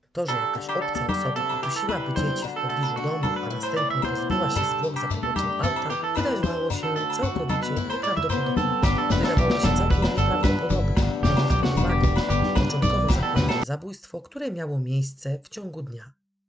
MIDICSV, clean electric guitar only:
0, 0, Header, 1, 3, 480
1, 0, Start_track
1, 0, Key_signature, 1, "major"
1, 0, Tempo, 533808
1, 256, Time_signature, 4, 2, 24, 8
1, 12261, End_track
2, 0, Start_track
2, 0, Title_t, "Clean electric guitar"
2, 0, Program_c, 0, 27
2, 256, Note_on_c, 0, 69, 76
2, 484, Note_off_c, 0, 69, 0
2, 623, Note_on_c, 0, 67, 59
2, 731, Note_off_c, 0, 67, 0
2, 735, Note_on_c, 0, 69, 62
2, 844, Note_off_c, 0, 69, 0
2, 855, Note_on_c, 0, 69, 59
2, 970, Note_off_c, 0, 69, 0
2, 978, Note_on_c, 0, 67, 56
2, 1206, Note_off_c, 0, 67, 0
2, 1221, Note_on_c, 0, 69, 71
2, 1448, Note_off_c, 0, 69, 0
2, 1465, Note_on_c, 0, 67, 72
2, 1576, Note_off_c, 0, 67, 0
2, 1584, Note_on_c, 0, 69, 62
2, 1693, Note_off_c, 0, 69, 0
2, 1697, Note_on_c, 0, 71, 67
2, 1925, Note_off_c, 0, 71, 0
2, 1941, Note_on_c, 0, 72, 66
2, 2168, Note_off_c, 0, 72, 0
2, 2305, Note_on_c, 0, 69, 57
2, 2411, Note_off_c, 0, 69, 0
2, 2422, Note_on_c, 0, 69, 64
2, 2648, Note_off_c, 0, 69, 0
2, 2662, Note_on_c, 0, 66, 70
2, 2888, Note_off_c, 0, 66, 0
2, 2905, Note_on_c, 0, 69, 58
2, 3016, Note_off_c, 0, 69, 0
2, 3024, Note_on_c, 0, 71, 56
2, 3250, Note_off_c, 0, 71, 0
2, 3265, Note_on_c, 0, 72, 63
2, 3376, Note_off_c, 0, 72, 0
2, 3385, Note_on_c, 0, 74, 66
2, 3497, Note_off_c, 0, 74, 0
2, 3510, Note_on_c, 0, 76, 64
2, 3619, Note_off_c, 0, 76, 0
2, 3638, Note_on_c, 0, 72, 64
2, 3857, Note_off_c, 0, 72, 0
2, 3872, Note_on_c, 0, 69, 72
2, 4094, Note_off_c, 0, 69, 0
2, 4106, Note_on_c, 0, 69, 86
2, 4331, Note_off_c, 0, 69, 0
2, 4463, Note_on_c, 0, 67, 55
2, 4575, Note_off_c, 0, 67, 0
2, 4703, Note_on_c, 0, 69, 63
2, 4815, Note_off_c, 0, 69, 0
2, 4819, Note_on_c, 0, 67, 67
2, 5048, Note_off_c, 0, 67, 0
2, 5065, Note_on_c, 0, 69, 73
2, 5292, Note_off_c, 0, 69, 0
2, 5304, Note_on_c, 0, 67, 61
2, 5417, Note_off_c, 0, 67, 0
2, 5428, Note_on_c, 0, 69, 60
2, 5539, Note_off_c, 0, 69, 0
2, 5549, Note_on_c, 0, 71, 67
2, 5774, Note_off_c, 0, 71, 0
2, 5781, Note_on_c, 0, 72, 73
2, 6010, Note_off_c, 0, 72, 0
2, 6141, Note_on_c, 0, 69, 60
2, 6245, Note_off_c, 0, 69, 0
2, 6256, Note_on_c, 0, 69, 67
2, 6487, Note_off_c, 0, 69, 0
2, 6498, Note_on_c, 0, 66, 69
2, 6728, Note_off_c, 0, 66, 0
2, 6740, Note_on_c, 0, 69, 58
2, 6853, Note_off_c, 0, 69, 0
2, 6857, Note_on_c, 0, 71, 68
2, 7089, Note_off_c, 0, 71, 0
2, 7101, Note_on_c, 0, 72, 61
2, 7216, Note_off_c, 0, 72, 0
2, 7222, Note_on_c, 0, 74, 70
2, 7337, Note_off_c, 0, 74, 0
2, 7343, Note_on_c, 0, 76, 65
2, 7457, Note_off_c, 0, 76, 0
2, 7463, Note_on_c, 0, 72, 72
2, 7691, Note_off_c, 0, 72, 0
2, 7706, Note_on_c, 0, 69, 78
2, 7933, Note_off_c, 0, 69, 0
2, 7951, Note_on_c, 0, 67, 91
2, 8062, Note_off_c, 0, 67, 0
2, 8075, Note_on_c, 0, 69, 75
2, 8183, Note_off_c, 0, 69, 0
2, 8199, Note_on_c, 0, 71, 83
2, 8306, Note_off_c, 0, 71, 0
2, 8318, Note_on_c, 0, 69, 56
2, 8425, Note_off_c, 0, 69, 0
2, 8440, Note_on_c, 0, 67, 78
2, 8547, Note_off_c, 0, 67, 0
2, 8557, Note_on_c, 0, 67, 72
2, 8665, Note_off_c, 0, 67, 0
2, 8670, Note_on_c, 0, 69, 67
2, 8895, Note_off_c, 0, 69, 0
2, 8910, Note_on_c, 0, 71, 76
2, 9135, Note_off_c, 0, 71, 0
2, 9153, Note_on_c, 0, 69, 78
2, 9376, Note_off_c, 0, 69, 0
2, 9387, Note_on_c, 0, 71, 73
2, 9613, Note_off_c, 0, 71, 0
2, 10098, Note_on_c, 0, 67, 84
2, 10328, Note_off_c, 0, 67, 0
2, 10339, Note_on_c, 0, 67, 81
2, 10454, Note_off_c, 0, 67, 0
2, 10458, Note_on_c, 0, 66, 72
2, 10688, Note_off_c, 0, 66, 0
2, 10696, Note_on_c, 0, 67, 77
2, 10927, Note_off_c, 0, 67, 0
2, 10940, Note_on_c, 0, 71, 66
2, 11055, Note_off_c, 0, 71, 0
2, 11056, Note_on_c, 0, 67, 85
2, 11287, Note_off_c, 0, 67, 0
2, 11292, Note_on_c, 0, 71, 75
2, 11525, Note_off_c, 0, 71, 0
2, 11532, Note_on_c, 0, 74, 83
2, 11764, Note_off_c, 0, 74, 0
2, 11893, Note_on_c, 0, 69, 76
2, 12009, Note_off_c, 0, 69, 0
2, 12013, Note_on_c, 0, 71, 80
2, 12124, Note_off_c, 0, 71, 0
2, 12127, Note_on_c, 0, 69, 71
2, 12247, Note_off_c, 0, 69, 0
2, 12261, End_track
3, 0, Start_track
3, 0, Title_t, "Muted clean electric guitar strokes"
3, 9625, Note_on_c, 9, 29, 73
3, 9715, Note_off_c, 9, 29, 0
3, 9861, Note_on_c, 9, 29, 93
3, 9950, Note_off_c, 9, 29, 0
3, 11766, Note_on_c, 9, 29, 88
3, 11856, Note_off_c, 9, 29, 0
3, 12261, End_track
0, 0, End_of_file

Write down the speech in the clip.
To, że jakaś obca osoba udusiłaby dzieci w pobliżu domu, a następnie pozbyła się zwłok za pomocą auta, wydawało się całkowicie nieprawdopodobne. Wydawało się całkiem nieprawdopodobne, biorąc pod uwagę początkowo zakładane zabójstwo, które miało miejsce w ciągu dnia.